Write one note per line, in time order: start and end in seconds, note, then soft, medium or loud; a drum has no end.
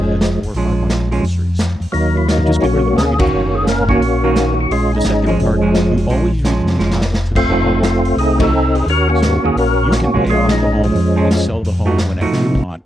0.00 0.38 F1 medium
0.00 0.39 F3 medium
0.00 0.40 G#3 medium
0.00 0.19 C#4 medium
0.21 snare medium
0.21 closed hi-hat medium
0.42 0.49 F1 soft
0.42 open hi-hat soft
0.54 1.21 A#1 medium
0.54 1.08 F3 medium
0.54 1.08 G#3 medium
0.54 1.09 C#4 medium
0.54 open hi-hat soft
0.90 snare medium
0.90 closed hi-hat medium
1.11 1.23 F3 medium
1.11 1.24 G#3 medium
1.11 1.24 C#4 medium
1.11 open hi-hat soft
1.23 1.76 F2 medium
1.23 open hi-hat soft
1.59 snare medium
1.59 closed hi-hat soft
1.80 1.87 F2 soft
1.80 open hi-hat soft
1.92 2.60 D#2 medium
1.92 2.27 F#3 medium
1.92 2.28 A#3 medium
1.92 2.16 D#4 medium
1.92 open hi-hat soft
2.17 2.28 E4 medium
2.28 2.94 F#3 medium
2.28 2.60 A#3 medium
2.28 2.64 D#4 medium
2.28 snare medium
2.28 closed hi-hat medium
2.61 2.95 A#1 medium
2.61 3.17 A#3 medium
2.61 3.18 C#4 medium
2.61 2.99 F#4 medium
2.61 open hi-hat soft
2.97 3.30 D2 medium
2.97 3.20 G#4 loud
2.97 snare medium
2.97 closed hi-hat medium
3.18 3.64 D#3 medium
3.18 3.84 A#3 medium
3.18 3.64 A#3 medium
3.18 3.85 C#4 medium
3.18 3.65 C#4 medium
3.18 3.55 F#4 loud
3.18 3.65 F#4 medium
3.18 kick medium
3.18 ride medium
3.32 3.98 F#1 medium
3.55 3.67 G#4 medium
3.67 3.88 A#4 loud
3.67 snare medium
3.67 closed hi-hat medium
3.89 4.01 D#3 medium
3.89 4.54 A#3 medium
3.89 4.01 A#3 medium
3.89 4.54 C#4 medium
3.89 4.01 C#4 medium
3.89 4.59 F#4 medium
3.89 4.01 F#4 medium
3.89 kick medium
4.01 4.67 A#1 medium
4.01 open hi-hat soft
4.24 4.69 D#3 medium
4.24 4.69 A#3 medium
4.24 4.69 C#4 medium
4.24 4.69 F#4 medium
4.36 snare medium
4.36 closed hi-hat soft
4.61 4.73 F#4 medium
4.70 5.03 A#1 medium
4.70 4.94 G#3 medium
4.70 5.28 C#4 medium
4.70 4.92 F4 medium
4.70 open hi-hat soft
4.95 5.29 G#3 medium
4.95 5.30 D#4 medium
5.04 5.37 G#1 medium
5.04 snare medium
5.04 closed hi-hat medium
5.26 5.39 F3 medium
5.26 5.94 F3 medium
5.26 5.40 G#3 medium
5.26 5.94 G#3 medium
5.26 5.40 C#4 medium
5.26 5.73 C#4 medium
5.26 open hi-hat soft
5.39 6.06 F1 medium
5.39 open hi-hat soft
5.62 6.07 F3 medium
5.62 6.07 G#3 medium
5.62 6.08 C#4 medium
5.74 snare medium
5.74 closed hi-hat soft
5.98 open hi-hat soft
6.08 6.61 A#1 medium
6.08 6.29 F3 medium
6.08 6.30 G#3 medium
6.08 6.30 C#4 medium
6.08 open hi-hat soft
6.45 6.78 F3 medium
6.45 6.78 G#3 medium
6.45 6.79 C#4 medium
6.45 snare medium
6.45 closed hi-hat medium
6.64 6.77 F2 medium
6.64 snare soft
6.78 7.44 F1 medium
6.78 6.99 F3 soft
6.78 6.99 G#3 medium
6.78 7.00 C#4 medium
6.78 snare soft
6.91 snare medium
7.01 snare medium
7.14 snare medium
7.35 7.84 A3 medium
7.35 7.83 C4 medium
7.35 7.80 F4 loud
7.35 kick medium
7.35 crash medium
7.47 8.14 F1 medium
7.47 8.01 F3 soft
7.47 8.01 A3 medium
7.47 8.01 D#4 medium
7.83 8.49 A3 medium
7.83 8.18 C4 medium
7.83 8.16 F4 medium
7.83 snare medium
7.83 closed hi-hat medium
8.05 open hi-hat soft
8.17 8.83 C2 medium
8.17 8.42 C4 medium
8.17 8.42 D#4 medium
8.17 8.38 G#4 medium
8.17 open hi-hat soft
8.39 8.51 F3 medium
8.39 8.51 A3 medium
8.39 8.86 C4 medium
8.39 8.52 D#4 medium
8.39 8.52 F#4 medium
8.39 8.76 A4 loud
8.39 kick medium
8.39 ride medium
8.43 8.86 D#4 medium
8.75 8.88 G#4 medium
8.75 open hi-hat soft
8.86 9.39 D#2 medium
8.86 9.08 C#4 medium
8.86 9.08 F#4 medium
8.86 9.09 A#4 medium
8.86 open hi-hat soft
9.09 9.75 A#3 medium
9.09 9.57 C#4 medium
9.09 9.45 F#4 loud
9.22 snare medium
9.22 closed hi-hat medium
9.44 9.51 D#2 soft
9.44 9.55 D#3 medium
9.44 9.55 A#3 medium
9.44 9.56 C#4 medium
9.44 9.56 F#4 medium
9.44 9.57 G#4 medium
9.56 10.08 A#1 medium
9.56 9.92 C#4 medium
9.56 9.91 F#4 medium
9.56 9.94 A#4 medium
9.56 open hi-hat soft
9.92 10.24 A#3 medium
9.92 10.24 C#4 medium
9.92 10.24 F#4 medium
9.92 snare medium
9.92 closed hi-hat medium
10.13 10.20 A#1 soft
10.13 10.58 F3 medium
10.13 10.59 G#3 medium
10.13 10.59 C#4 medium
10.25 10.92 A#1 medium
10.25 open hi-hat soft
10.30 10.49 G#3 medium
10.30 10.84 C#4 medium
10.30 10.50 F4 medium
10.49 10.83 G#3 medium
10.49 10.82 D#4 medium
10.49 snare medium
10.49 ride medium
10.83 11.49 F3 medium
10.83 11.49 G#3 medium
10.83 11.49 C#4 medium
10.83 open hi-hat soft
10.95 11.47 F2 medium
10.95 open hi-hat soft
11.16 11.28 F3 medium
11.16 11.29 G#3 medium
11.16 11.29 C#4 medium
11.31 snare medium
11.31 closed hi-hat medium
11.51 11.58 F2 soft
11.63 12.16 F2 medium
11.63 open hi-hat soft
11.85 11.97 F3 medium
11.85 11.98 A3 medium
11.85 11.98 D#4 medium
11.85 11.98 F#4 medium
11.98 snare medium
11.98 closed hi-hat medium
12.19 12.26 F2 soft
12.19 12.64 F3 medium
12.19 12.64 A3 medium
12.19 12.64 D#4 medium
12.19 12.64 F#4 medium
12.19 open hi-hat soft
12.33 12.64 C3 medium
12.33 snare soft
12.33 open hi-hat soft
12.55 kick medium